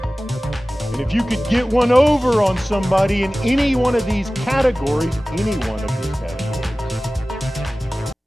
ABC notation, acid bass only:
X:1
M:4/4
L:1/16
Q:"Swing 16ths" 1/4=118
K:Am
V:1 name="Acid bass" clef=bass
A,, A, C, D, A,, G,, A,, A, A,, A,, A,, A,, A, A,, A, A,, | A,, A,, A,, A,, A,, A, C, D, A,, G,, A,, A, A,, A,, A,, A,, | A,, A, C, D, A,, G,, A,, A, A,, A,, A,, A,, A,, A, C, D, | A,, G,, A,, A, A,, A,, A,, A,, A,, A, C, D, A,, G,, A,, A, |]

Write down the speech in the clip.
And if you could get one over on somebody in any one of these categories, any one of these categories,